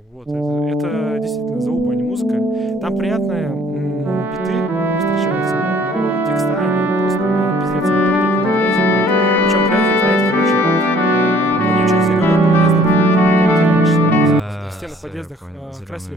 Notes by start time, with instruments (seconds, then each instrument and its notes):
0.28 euphonium D3
0.91 euphonium A3
1.55 euphonium B3
2.17 euphonium A3
2.81 euphonium G3
3.43 euphonium D3
4.06 euphonium F#3, trumpet A3
4.37 euphonium F#3
4.68 euphonium E3, trumpet E4
5.00 euphonium G3
5.31 euphonium D3, trumpet F#4
5.62 euphonium F#3
5.94 euphonium A3, trumpet E4
6.25 euphonium D3
6.56 euphonium F#3, trumpet D4
6.88 euphonium F#3
7.19 euphonium G3, trumpet B3
7.51 euphonium D3
7.82 euphonium F#3, trumpet D4
8.13 euphonium G3, trumpet D4
8.44 euphonium A3, trumpet C4 A4
8.75 euphonium F#3, trumpet E4
9.07 euphonium G3, trumpet B3 B4
9.38 euphonium G3, trumpet D4
9.69 euphonium A3, trumpet F#4 A4
10.01 euphonium G3, trumpet B3
10.32 euphonium B3, trumpet D4 G4
10.64 euphonium E3, trumpet D4
10.94 euphonium F#3, trumpet D4 F#4
11.58 tuba A2, euphonium F#3, trumpet D4 F#4
11.90 trumpet F#4
12.21 tuba E3, euphonium G3, trumpet C#4 E4
12.53 trumpet G4
12.84 tuba F#3, euphonium A3, trumpet D4
13.16 trumpet F#4
13.48 tuba E3, trumpet A4
13.80 trumpet D4
14.11 tuba D3, euphonium A3, trumpet D4 F#4